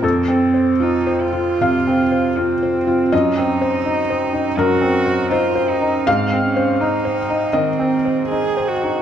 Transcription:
<<
  \new Staff \with { instrumentName = "Felt piano" } { \time 4/4 \key f \phrygian \tempo 4 = 80 << { a'2 f''2 | ees''2 bes'4 c''4 | f''2 ees''2 | } \\ { \tuplet 3/2 { f,8 c'8 c''8 f'8 c''8 f'8 c8 c'8 c''8 f'8 c''8 f'8 } | \tuplet 3/2 { ges,8 c'8 c''8 ees'8 c''8 ees'8 ges,8 c'8 c''8 ees'8 c''8 ees'8 } | \tuplet 3/2 { aes,8 c'8 c''8 ees'8 c''8 ees'8 ees8 c'8 c''8 ees'8 c''8 ees'8 } | } >> }
  \new Staff \with { instrumentName = "Cello" } { \time 4/4 \key f \phrygian c'4 ees'8 f'4. c'4 | ees'2 ges'4 f'8 ees'8 | c'8 des'8 ees'4 c'4 aes'8 ges'8 | }
>>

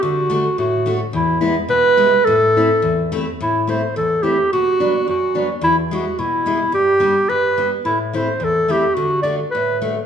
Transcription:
<<
  \new Staff \with { instrumentName = "Clarinet" } { \time 2/4 \key a \dorian \tempo 4 = 107 fis'4 fis'8. r16 | e'8 r8 b'4 | a'4. r8 | e'8 c''8 a'8 g'8 |
fis'4 fis'8. r16 | e'8 fis'8 e'4 | g'4 b'8. r16 | e'8 c''8 a'8 g'8 |
fis'8 d''8 b'8 r8 | }
  \new Staff \with { instrumentName = "Steel-string acoustic guitar" } { \time 2/4 \key a \dorian << { r8 <a d' fis'>8 r8 <a d' fis'>8 | r8 <gis b e'>8 r8 <gis b e'>8 | r8 <a c' e'>8 r8 <a c' e'>8 | r8 <a c' e'>8 r8 <a c' e'>8 |
r8 <fis b d'>8 r8 <fis b d'>8 | r8 <gis b e'>8 r8 <gis b e'>8 | r8 <g b d'>8 r8 <g b d'>8 | r8 <a c' e'>8 r8 <a c' e'>8 |
r8 <a d' fis'>8 r8 <a d' fis'>8 | } \\ { d4 a,4 | e,4 b,4 | a,4 e,4 | a,4 e,4 |
b,4 fis,4 | e,4 b,4 | g,4 g,4 | a,4 e,4 |
d4 a,4 | } >> }
>>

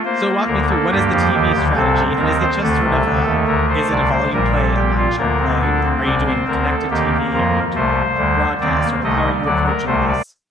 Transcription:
<<
  \new Staff \with { instrumentName = "Pipe organ" } { \time 3/4 \key g \minor \tempo 4 = 70 c''8 bes'16 a'16 g'4 a'8 bes'16 c''16 | a'4 bes'16 c''16 d''16 c''16 bes'16 a'16 g'16 f'16 | bes'8 a'8 d''16 c''16 bes'16 a'16 g'8 bes'8 | c''4 d''8 ees''8 d''16 bes'16 c''16 d''16 | }
  \new Staff \with { instrumentName = "Pipe organ" } { \clef bass \time 3/4 \key g \minor << { bes2 c'4 | a2 g4 | bes16 c'16 d'16 c'4~ c'16 bes4 | a8 g8 c'16 bes16 a16 g16 fis8 a8 | } \\ { r8 <d, d>8 <g, g>16 <f, f>16 <ees, ees>16 <d, d>16 <c, c>8 <ees, ees>8 | <d, d>16 <c, c>16 <d, d>16 <ees, ees>16 <d, d>8 <c, c>8 <bes,, bes,>4 | <d, d>4 <c, c>8 <d, d>8 <ees, ees>8 <f, f>8 | <c, c>8 <d, d>8 <ees, ees>8 <c, c>8 <d, d>8 <c, c>8 | } >> }
>>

